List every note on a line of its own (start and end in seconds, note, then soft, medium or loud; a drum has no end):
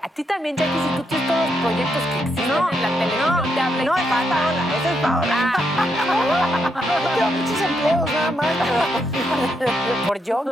0.57 0.93 F2 medium
0.57 0.94 C3 medium
0.57 0.94 F3 loud
0.95 muted overdriven electric guitar stroke medium
1.12 1.47 C3 medium
1.12 1.48 G3 medium
1.12 1.48 C4 medium
1.48 1.83 F2 medium
1.48 1.83 C3 medium
1.48 1.84 F3 loud
1.84 2.19 D3 loud
1.84 2.19 A3 loud
1.84 2.20 D4 medium
2.19 2.33 F2 medium
2.19 2.34 C3 medium
2.37 2.54 A#2 medium
2.37 2.55 F3 loud
2.37 2.55 A#3 loud
2.56 muted overdriven electric guitar stroke medium
2.72 3.07 F2 medium
2.72 3.07 C3 medium
2.72 3.08 F3 medium
3.08 3.25 C3 medium
3.08 3.26 G3 medium
3.08 3.26 C4 medium
3.27 3.41 F2 medium
3.27 3.41 C3 medium
3.44 3.78 F2 medium
3.44 3.80 C3 loud
3.44 3.80 F3 loud
3.79 muted overdriven electric guitar stroke medium
3.97 4.32 C3 medium
3.97 4.33 G3 loud
3.97 4.33 C4 loud
4.32 4.68 F2 medium
4.32 4.68 C3 medium
4.32 4.69 F3 medium
4.68 5.04 D3 loud
4.68 5.04 A3 loud
4.68 5.04 D4 medium
5.04 5.19 F2 medium
5.04 5.19 C3 medium
5.22 5.39 A#2 medium
5.22 5.40 F3 medium
5.22 5.40 A#3 loud
5.41 muted overdriven electric guitar stroke medium
5.58 5.75 G2 medium
5.58 5.76 D3 loud
5.58 5.76 G3 loud
5.76 5.93 F2 medium
5.76 5.91 C3 medium
5.76 5.93 F3 medium
5.93 6.28 C3 medium
5.93 6.29 G3 medium
5.93 6.29 C4 loud
6.29 6.64 F2 medium
6.29 6.64 C3 medium
6.29 6.65 F3 loud
6.65 muted overdriven electric guitar stroke medium
6.82 7.17 C3 medium
6.82 7.18 G3 loud
6.82 7.18 C4 loud
7.18 7.53 F2 medium
7.18 7.52 C3 medium
7.18 7.53 F3 medium
7.53 7.88 D3 medium
7.53 7.89 A3 medium
7.53 7.89 D4 loud
7.90 8.04 F2 medium
7.90 8.04 C3 medium
8.07 8.24 A#2 medium
8.07 8.25 F3 loud
8.07 8.25 A#3 loud
8.25 muted overdriven electric guitar stroke medium
8.42 8.78 F2 medium
8.42 8.77 C3 medium
8.42 8.78 F3 loud
8.78 8.95 C3 loud
8.78 8.96 G3 loud
8.78 8.96 C4 medium
8.96 9.10 F2 medium
8.96 9.11 C3 medium
9.13 9.49 F2 medium
9.13 9.49 C3 loud
9.13 9.50 F3 medium
9.50 muted overdriven electric guitar stroke medium
9.67 10.02 C3 medium
9.67 10.03 G3 loud
9.67 10.03 C4 loud
10.03 10.09 F2 medium
10.03 10.09 C3 medium
10.03 10.09 F3 medium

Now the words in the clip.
A ti también, Jackie, si tú tienes todos los proyectos que existen en la televisión no, de habla No, esa es hispana. Paola, esa es Paola. Ah, Yo tengo muchos empleos nada más, pero por yo.